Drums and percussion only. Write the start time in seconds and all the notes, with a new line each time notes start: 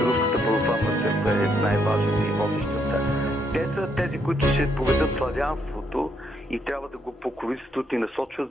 0.14 snare
0.26 snare
0.37 concert bass drum, snare
0.71 snare
0.82 concert bass drum, snare, crash
1.15 snare
1.26 concert bass drum, snare
1.49 snare
1.60 snare
1.71 concert bass drum, snare
2.16 concert bass drum, snare
2.51 snare
2.61 concert bass drum, snare
3.07 concert bass drum, snare
3.52 concert bass drum, snare
3.98 concert bass drum, snare
4.42 concert bass drum, snare, tam-tam
4.87 concert bass drum, snare, crash, tam-tam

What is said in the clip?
Руската православна църква е най-важната и водещата. Те са тези, които ще поведат славянството и трябва да го покровителстват и насочват